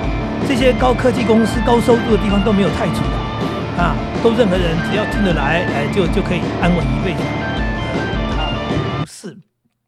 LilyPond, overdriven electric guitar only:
\new Staff \with { instrumentName = "Overdriven electric guitar" } { \clef bass \time 4/4 \key d \minor \tempo 4 = 159 <d, a, d a f'>8 <d a f'>8 <a, d a f'>8 <d, a, d a f'>8 <a, d a f'>8 <d, a, d a f'>8 <a, d a f'>8 <d a f'>8 | <d, a, d a f'>8 <d a f'>8 <a, d a f'>8 <d, a, d a f'>8 <a, d a f'>8 <d, a, d a f'>8 <a, d a f'>8 <d a f'>8 | <d, a, d a f'>8 <d a f'>8 <a, d a f'>8 <d, a, d a f'>8 <a, d a f'>8 <d, a, d a f'>8 <a, d a f'>8 <d a f'>8 | <d, a, d a f'>8 <d a f'>8 <a, d a f'>8 <d, a, d a f'>8 <a, d a f'>8 <d, a, d a f'>8 <a, d a f'>8 <d a f'>8 |
<d, a, d a f'>8 <d a f'>8 <a, d a f'>8 <d, a, d a f'>8 <a, d a f'>8 <d, a, d a f'>8 <a, d a f'>8 <d a f'>8 | <d, a, d a f'>8 <d a f'>8 <a, d a f'>8 <d, a, d a f'>8 <a, d a f'>8 <d, a, d a f'>8 <a, d a f'>8 <d a f'>8 | }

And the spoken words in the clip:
这些高科技公司、高收入的地方都没有太除的，啊都任何人只要进得来，哎，就就可以安稳一辈子啊。呃，他不是